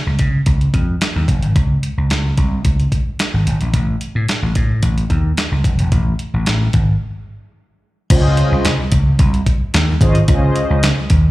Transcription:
0.07 slap bass C#2
0.19 slap bass C#3, kick, closed hi-hat
0.46 slap bass C#2, kick, closed hi-hat
0.61 closed hi-hat
0.74 slap bass F2, kick, closed hi-hat
1.01 snare, clap, closed hi-hat
1.16 slap bass D#2
1.28 slap bass F#1, kick, closed hi-hat
1.43 slap bass G#1, closed hi-hat
1.56 slap bass C#2, kick, closed hi-hat
1.83 closed hi-hat
1.98 slap bass C#2
2.10 slap bass C#2, snare, clap, closed hi-hat
2.38 slap bass C2, kick, closed hi-hat
2.65 slap bass C#2, kick, closed hi-hat
2.80 closed hi-hat
2.92 kick, closed hi-hat
3.19 snare, clap, closed hi-hat
3.34 slap bass G#1
3.47 slap bass G#1, closed hi-hat
3.61 slap bass A#1, closed hi-hat
3.74 slap bass A1, kick, closed hi-hat
4.01 closed hi-hat
4.15 slap bass A2
4.29 snare, clap, closed hi-hat
4.42 slap bass A1
4.55 slap bass A2, kick, closed hi-hat
4.83 slap bass A1, kick, closed hi-hat
4.98 closed hi-hat
5.10 slap bass D#2, kick, closed hi-hat
5.37 snare, clap, closed hi-hat
5.52 slap bass C#2
5.64 slap bass F#1, kick, closed hi-hat
5.79 slap bass E1, closed hi-hat
5.92 slap bass A1, kick, closed hi-hat
6.19 closed hi-hat
6.34 slap bass A1
6.46 slap bass A1, snare, clap, closed hi-hat
6.73 slap bass G#1, kick, closed hi-hat
8.10 slap bass C#2, analog polysynth C#4 F4 G#4 C5 D5, kick, closed hi-hat, crash
8.17 analog polysynth D#5
8.37 closed hi-hat
8.52 slap bass C2
8.65 slap bass C2, snare, clap, closed hi-hat
8.92 slap bass C#2, kick, closed hi-hat
9.19 slap bass C2, kick, closed hi-hat
9.34 closed hi-hat
9.46 kick, closed hi-hat
9.74 slap bass D#2, snare, clap, closed hi-hat
10.01 slap bass G#1, analog polysynth C#4 F4 G#4 C5 D#5, kick, closed hi-hat
10.15 closed hi-hat
10.28 slap bass C#2, analog polysynth C#4 F4 G#4 C5 D#5, kick, closed hi-hat
10.56 closed hi-hat
10.70 slap bass C#2
10.83 snare, clap, closed hi-hat
11.10 slap bass D#2, kick, closed hi-hat

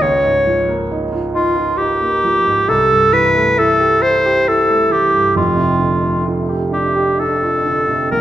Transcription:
0.02 grand piano C#2, clarinet C#5
0.25 grand piano G#2
0.47 grand piano F3
0.69 grand piano A#3
0.92 grand piano D#4
1.13 grand piano F4
1.34 grand piano D#4, clarinet F4
1.56 grand piano F4
1.78 grand piano D#4, clarinet G4
2.01 grand piano A#3
2.24 grand piano F3
2.46 grand piano G#2
2.68 grand piano C2, clarinet A4
2.91 grand piano G2
3.12 grand piano E3, clarinet B4
3.35 grand piano A3
3.57 grand piano E4, clarinet A4
3.79 grand piano G4
4.00 grand piano E4, clarinet C5
4.26 grand piano G4
4.47 grand piano E4, clarinet A4
4.69 grand piano A3
4.90 grand piano E3, clarinet G4
5.14 grand piano G2
5.35 grand piano F1 F2, clarinet F4
5.57 grand piano C3
5.79 grand piano D3
6.02 grand piano A3
6.26 grand piano F4
6.49 grand piano G4
6.71 grand piano D4, clarinet G4
6.95 grand piano G4
7.19 grand piano D4, clarinet A4
7.42 grand piano F4
7.65 grand piano D3
7.89 grand piano C3
8.11 grand piano A#1, clarinet A#4

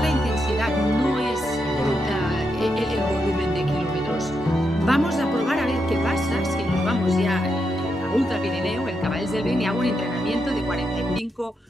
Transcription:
Already playing: double bass section D2, grand piano D2, viola section D4 F#4, violin section A4 F#5 F#6, cello section A4
0.29 grand piano A3, viola section D4 F#4, violin section A4 F#5 E6
0.67 french horn section F#3 D4, grand piano D4, violin section D6
0.88 violin section C#6
1.04 double bass section D2, grand piano F#4, cello section B4, violin section B5
1.43 grand piano D4, viola section D4 F#4, violin section A4 F#5, cello section A4
1.82 french horn section F#3 D4, grand piano A3, cello section G4
2.21 double bass section D2, grand piano A2, cello section F#4, violin section A5
2.59 grand piano A3, viola section D4 F#4, cello section A4, violin section A4 F#5
2.96 french horn section F#3 D4, grand piano D4, cello section G4
3.32 double bass section D2, cello section F#4, grand piano F#4
3.69 grand piano D4, viola section D4 F#4, violin section A4 F#5
4.07 french horn section F#3 D4, grand piano A3
4.43 double bass section E2, grand piano E2, french horn section G3 E4, cello section E4, violin section G5
4.82 grand piano G3, viola section C#4 E4, violin section G4 C#5 A5
5.19 grand piano C#4, violin section B5
5.38 violin section D6
5.55 double bass section E2, grand piano E4, cello section G4, violin section C#6
5.59 french horn section G3 E4
5.93 grand piano C#4, viola section C#4 E4, violin section G4 C#5
6.31 grand piano G3
6.68 grand piano F#2, double bass section F#2, french horn section F#3 E4, viola section C#4 E4, cello section F#4, violin section F#4 C#5 D6
6.89 violin section B5
7.07 grand piano F#3, viola section C#4 E4, violin section F#4 C#5 C#6
7.45 grand piano C#4, violin section B5
7.84 double bass section F#2, french horn section F#3 E4, grand piano E4, cello section A#4, violin section A#5
8.22 grand piano C#4, viola section C#4 E4, cello section F#4, violin section F#4 C#5
8.63 grand piano F#3, cello section E4
9.03 grand piano B1, double bass section B1, french horn section F#3 D4, cello section D4, violin section B5
9.45 grand piano F#3, viola section B3 D4, violin section F#4 D5
9.84 grand piano B3
10.24 double bass section B1, grand piano D4
10.66 grand piano B3, viola section B3 D4, violin section F#4 D5
11.09 grand piano F#3

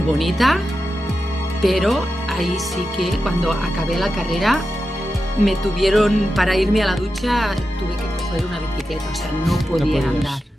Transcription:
Already playing: 808-style bass C#2, steel-string acoustic guitar C#3, tine electric piano E3 G#3 A#3 C#4 G#4, string section G#4 E5 A#5 C#6
0.28 steel-string acoustic guitar E4
0.69 steel-string acoustic guitar A#3
1.09 808-style bass C#2, steel-string acoustic guitar G#4
1.50 steel-string acoustic guitar E4
1.90 steel-string acoustic guitar A#3 E4 G#4
2.31 steel-string acoustic guitar G#4
2.71 steel-string acoustic guitar A#3 E4 G#4
3.10 808-style bass D#1, tine electric piano D#3 G3 A#3 C#4, steel-string acoustic guitar D#3, string section G4 D#5
3.15 tine electric piano G4
3.52 steel-string acoustic guitar C#4
3.93 steel-string acoustic guitar A#3
4.33 steel-string acoustic guitar F4
4.54 steel-string acoustic guitar G4
4.74 808-style bass G1, steel-string acoustic guitar C#4
4.94 808-style bass D#1
5.14 808-style bass D#1, steel-string acoustic guitar A#3 C#4 G4
5.55 steel-string acoustic guitar G4
5.95 tine electric piano D#3 G3 A#3 C#4 G4, steel-string acoustic guitar A#3 C#4 G4
6.35 808-style bass G#1, steel-string acoustic guitar G#2, tine electric piano F3 G#3 C4 D#4, string section F4 G#5 C6, kick
6.39 tine electric piano G#4
6.77 steel-string acoustic guitar C4
6.97 808-style bass G#1, kick
7.17 steel-string acoustic guitar F3, finger snap
7.58 808-style bass G#1, steel-string acoustic guitar D#4, kick
7.98 steel-string acoustic guitar A#3
8.19 steel-string acoustic guitar C4
8.39 808-style bass G#1, steel-string acoustic guitar F3 C4 D#4, kick
8.79 steel-string acoustic guitar C#4, finger snap
9.00 steel-string acoustic guitar D#4
9.20 steel-string acoustic guitar F3 C4 D#4
9.59 808-style bass G#1, steel-string acoustic guitar G#2, tine electric piano F3 G#3 C4 D#4, kick
9.64 tine electric piano A#4
10.01 steel-string acoustic guitar C4
10.22 808-style bass G#1, kick

